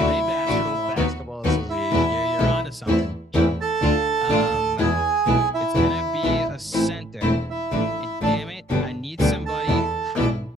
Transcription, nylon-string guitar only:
0.47 0.56 D3 medium
0.47 0.56 A3 medium
0.47 0.57 D4 medium
0.47 0.57 F#4 medium
0.96 1.05 D#3 medium
0.96 1.05 F#3 medium
0.96 1.06 B3 medium
0.96 1.05 D#4 medium
0.96 1.06 B4 medium
1.44 1.53 D#3 medium
1.44 1.53 F#3 medium
1.44 1.53 B3 medium
1.44 1.53 D#4 medium
1.44 1.53 B4 medium
1.91 2.00 B2 medium
1.91 2.00 E3 medium
1.91 2.01 G#3 medium
1.91 2.01 B3 medium
1.91 2.01 E4 medium
2.38 2.48 B2 medium
2.38 2.48 E3 medium
2.38 2.48 G#3 loud
2.38 2.49 B3 medium
2.38 2.48 E4 medium
2.87 2.96 E3 medium
2.87 2.96 A3 medium
2.87 2.96 C4 medium
2.87 2.97 E4 medium
3.34 3.43 E3 loud
3.34 3.44 A3 medium
3.34 3.44 C4 loud
3.34 3.44 E4 loud
3.81 3.91 D3 medium
3.81 3.91 A3 medium
3.81 3.91 D4 medium
3.81 3.91 F4 medium
4.29 4.39 D3 medium
4.29 4.39 A3 loud
4.29 4.39 D4 loud
4.29 4.40 F4 loud
4.78 4.87 B2 medium
4.78 4.87 E3 medium
4.78 4.88 G#3 medium
4.78 4.88 B3 loud
4.78 4.88 E4 loud
5.26 5.36 B2 medium
5.26 5.36 E3 medium
5.26 5.36 G#3 medium
5.26 5.36 B3 loud
5.26 5.37 E4 medium
5.74 5.84 B2 medium
5.74 5.84 E3 medium
5.74 5.85 G#3 medium
5.74 5.85 B3 medium
5.74 5.85 E4 medium
6.23 6.33 B2 medium
6.23 6.33 E3 medium
6.23 6.33 G#3 medium
6.23 6.34 B3 medium
6.23 6.33 E4 medium
6.73 6.83 E3 medium
6.73 6.83 A3 medium
6.73 6.83 C4 medium
6.73 6.84 E4 medium
7.21 7.32 E3 medium
7.21 7.32 A3 medium
7.21 7.32 C4 medium
7.21 7.32 E4 medium
7.71 7.81 D3 medium
7.71 7.81 A3 medium
7.71 7.81 D4 medium
7.71 7.82 F4 medium
8.21 8.30 D3 medium
8.21 8.31 A3 medium
8.21 8.31 D4 medium
8.21 8.31 F4 medium
8.70 8.79 B2 medium
8.70 8.80 D3 medium
8.70 8.80 G3 medium
8.70 8.80 B3 loud
8.70 8.80 G4 medium
9.19 9.28 B2 medium
9.19 9.28 D3 medium
9.19 9.28 G3 medium
9.19 9.28 B3 loud
9.19 9.29 G4 loud
9.68 9.77 B2 medium
9.68 9.77 E3 medium
9.68 9.77 G#3 medium
9.68 9.77 B3 medium
9.68 9.78 E4 medium
10.15 10.25 B2 medium
10.15 10.25 E3 medium
10.15 10.25 G#3 medium
10.15 10.25 B3 medium
10.15 10.26 E4 medium

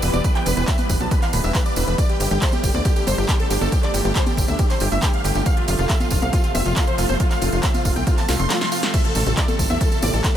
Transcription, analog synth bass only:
0.03 0.10 E1 medium
0.13 0.21 E1 medium
0.46 0.54 E1 medium
0.57 0.65 E1 medium
0.90 0.97 E1 medium
1.00 1.08 B1 medium
1.33 1.41 D1 loud
1.44 1.52 E1 medium
1.77 1.84 E1 loud
1.87 1.95 E1 medium
2.20 2.28 G1 medium
2.31 2.38 G1 medium
2.63 2.71 G1 medium
2.74 2.82 D2 medium
3.07 3.15 G1 medium
3.18 3.25 G1 medium
3.50 3.58 G1 medium
3.61 3.69 G1 medium
3.94 4.01 G1 medium
4.05 4.12 G1 medium
4.37 4.45 G1 medium
4.48 4.56 D2 medium
4.81 4.88 G1 loud
4.92 4.99 G1 medium
5.24 5.32 G1 medium
5.35 5.43 G1 medium
5.68 5.75 F1 loud
5.79 5.86 F1 medium
6.11 6.19 F1 medium
6.22 6.30 C2 medium
6.55 6.62 F1 loud
6.66 6.73 F1 medium
6.98 7.06 F1 medium
7.09 7.17 F1 medium
7.42 7.49 F1 medium
7.53 7.60 F1 medium
7.85 7.93 F1 medium
7.96 8.04 C2 medium
8.29 8.36 C2 loud
8.39 8.47 F1 medium
9.16 9.23 A1 medium
9.26 9.34 A1 medium
9.59 9.67 A1 medium
9.70 9.78 E2 medium
10.03 10.10 A1 loud
10.14 10.21 A1 medium

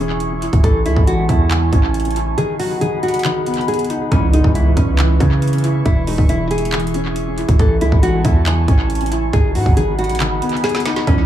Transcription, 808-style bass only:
0.00 0.49 E1 loud
0.53 0.63 E1 loud
0.64 0.87 A1 loud
0.85 0.96 C#2 loud
0.96 1.28 A1 loud
1.29 1.71 E2 loud
1.73 2.35 A1 loud
4.12 4.43 C#2 loud
4.44 4.76 C#2 loud
4.77 5.19 C#2 loud
5.20 5.83 C#3 loud
5.86 6.17 E1 loud
6.18 7.45 E1 loud
7.49 7.59 E1 loud
7.59 7.83 A1 loud
7.81 7.92 C#2 loud
7.92 8.23 A1 loud
8.25 8.66 E2 loud
8.68 9.31 A1 loud
9.33 9.57 G#1 loud
9.55 9.65 G#2 loud
9.66 10.11 G#1 loud
10.09 10.27 A1 loud
10.26 10.41 G#1 loud
11.07 11.26 C#2 loud

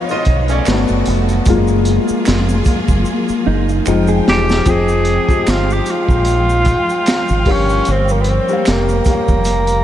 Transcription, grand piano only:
0.00 0.62 F3 medium
0.00 0.63 B3 soft
0.00 0.63 D#4 medium
0.00 0.68 B4 medium
0.00 0.68 C#5 medium
0.00 0.11 D#5 medium
0.00 0.68 F5 medium
0.11 0.51 D#5 loud
0.52 0.87 D5 medium
0.68 1.43 A3 medium
0.68 1.43 B3 soft
0.68 1.44 F#4 medium
1.48 2.63 G#3 medium
1.48 2.63 A#3 medium
1.48 2.64 F4 medium
3.86 4.62 F3 medium
3.86 4.63 G#3 soft
3.86 4.63 D#4 medium
4.66 5.13 F3 medium
4.66 5.13 C4 medium
4.66 5.14 G#4 medium
4.66 5.14 G5 medium
4.70 5.15 D#5 loud
5.28 6.51 F3 medium
5.28 6.52 C4 medium
5.28 6.52 G4 medium
5.28 6.53 G#4 medium
5.32 6.53 D#5 medium
7.45 8.25 G3 medium
7.45 8.26 G4 medium
7.45 8.27 A#4 medium
7.45 8.27 C#5 medium
7.49 8.28 F5 medium
8.48 8.94 G3 medium
8.48 8.94 G4 medium
8.48 8.95 A#4 medium
8.48 8.96 C#5 medium
8.53 8.96 F5 medium
9.06 9.70 G3 medium
9.06 9.70 G4 medium
9.06 9.71 A#4 medium
9.06 9.71 C#5 medium
9.10 9.72 F5 medium

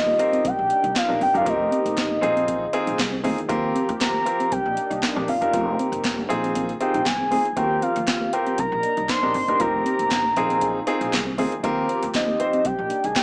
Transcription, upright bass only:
0.00 0.15 D#2 loud
0.45 0.56 C2 medium
0.59 0.68 A#1 medium
0.84 0.93 C2 loud
1.10 1.19 A#1 medium
1.21 1.32 G1 medium
1.34 1.44 F#1 medium
1.47 1.67 F1 loud
1.85 1.95 F1 medium
1.97 2.18 G1 medium
2.23 2.64 A#1 loud
2.87 2.97 A#1 medium
2.99 3.26 C2 medium
3.25 3.45 E2 loud
3.50 3.70 D#2 loud
3.89 3.98 D#2 loud
4.01 4.21 D#2 loud
4.52 4.63 C2 loud
4.66 4.75 A#1 medium
4.91 5.00 C2 loud
5.16 5.26 A#1 loud
5.28 5.39 G1 medium
5.42 5.51 F#1 medium
5.54 5.74 F1 loud
5.92 6.02 F1 loud
6.04 6.25 G1 medium
6.29 6.71 A#1 loud
6.94 7.04 A#1 medium
7.06 7.33 C2 medium
7.32 7.52 E2 medium
7.57 7.77 D#2 loud
7.96 8.05 D#2 loud
8.08 8.28 D#2 medium
8.59 8.69 C2 loud
8.72 8.81 A#1 loud
8.98 9.07 C2 medium
9.23 9.32 A#1 medium
9.35 9.45 G1 loud
9.48 9.58 F#1 medium
9.60 9.81 F1 loud
9.99 10.09 F1 medium
10.11 10.32 G1 loud
10.37 10.78 A#1 loud
11.01 11.10 A#1 medium
11.13 11.40 C2 loud
11.39 11.59 E2 loud
11.64 11.84 D#2 loud
12.03 12.12 D#2 loud
12.14 12.35 D#2 medium
12.65 12.76 C2 medium
12.79 12.88 A#1 medium
13.04 13.14 C2 medium

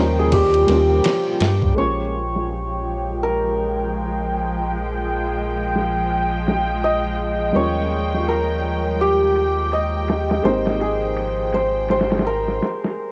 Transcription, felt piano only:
0.00 0.67 G3 medium
0.00 0.69 A#3 medium
0.00 0.70 C#4 medium
0.00 0.72 F4 loud
0.67 1.73 G3 medium
0.67 1.73 A#3 medium
0.67 1.74 C#4 medium
0.72 1.75 F4 medium
1.74 7.50 G#3 medium
1.74 7.51 A#3 medium
1.74 7.52 C#4 medium
1.79 7.53 F4 medium
7.53 10.40 G3 medium
7.53 10.40 A#3 medium
7.53 10.41 C#4 medium
7.57 10.42 F4 medium
10.42 12.60 G#3 medium
10.42 12.61 A#3 medium
10.42 12.62 C4 medium
10.47 12.62 D#4 medium

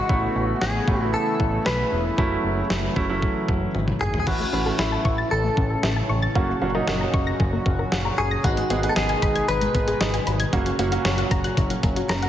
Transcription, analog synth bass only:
0.09 0.28 A1 loud
0.36 0.54 A1 medium
0.62 0.80 A1 loud
0.88 1.15 A1 loud
1.40 1.58 A1 loud
1.66 1.84 B1 loud
1.92 2.10 E1 medium
2.18 2.36 F#1 loud
2.44 2.62 F#1 medium
2.70 2.89 F#1 loud
2.96 3.24 F#1 loud
3.49 3.67 F#1 medium
3.75 3.93 G#1 medium
4.01 4.19 G#1 medium
4.27 4.45 A1 loud
4.53 4.71 A1 medium
4.79 4.97 A1 loud
5.05 5.23 A1 loud
5.31 5.49 A1 loud
5.57 5.75 A1 loud
5.83 6.02 A1 loud
6.09 6.28 A1 medium
6.35 6.54 F#1 loud
6.62 6.80 F#1 loud
6.88 7.06 F#1 loud
7.14 7.32 F#1 medium
7.40 7.58 F#1 loud
7.66 7.84 F#1 loud
7.92 8.10 F#1 loud
8.18 8.36 F#1 loud
8.44 8.62 G#1 loud
8.70 8.89 G#1 loud
8.96 9.15 G#1 loud
9.22 9.41 G#1 loud
9.49 9.67 G#1 loud
9.75 9.93 G#1 medium
10.01 10.19 G#1 loud
10.27 10.45 G#1 loud
10.53 10.71 F#1 loud
10.79 10.97 F#1 medium
11.05 11.23 F#1 loud
11.31 11.49 F#1 medium
11.57 11.76 F#1 loud
11.83 12.02 F#1 loud
12.09 12.28 F#1 loud

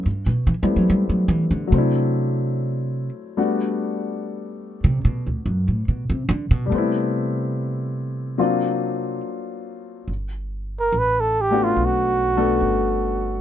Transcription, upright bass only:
0.06 0.26 G2 medium
0.26 0.46 B2 medium
0.47 0.53 E3 medium
0.63 0.76 G3 medium
0.76 0.87 F#3 medium
0.90 1.09 G3 medium
1.09 1.28 F#3 medium
1.28 1.50 E3 medium
1.51 1.67 D3 medium
1.72 3.08 C3 medium
4.84 5.00 C3 medium
5.05 5.26 B2 medium
5.27 5.45 D2 medium
5.46 5.66 F#2 medium
5.68 5.84 A2 medium
5.88 6.09 B2 medium
6.10 6.28 C3 medium
6.29 6.49 D3 loud
6.51 6.67 B2 medium
6.72 9.20 C3 medium
10.08 10.90 G1 medium
10.92 11.74 A1 medium
11.77 12.59 B1 medium
12.60 13.41 G1 medium

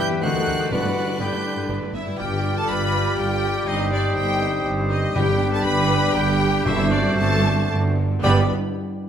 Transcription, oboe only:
0.00 0.25 B4 medium
0.23 0.74 C5 medium
0.72 1.20 B4 medium
1.20 1.92 B4 medium
2.19 3.69 D5 medium
3.68 5.14 C5 medium
5.15 6.63 B4 loud
6.66 7.95 C5 loud
8.23 8.44 D5 loud

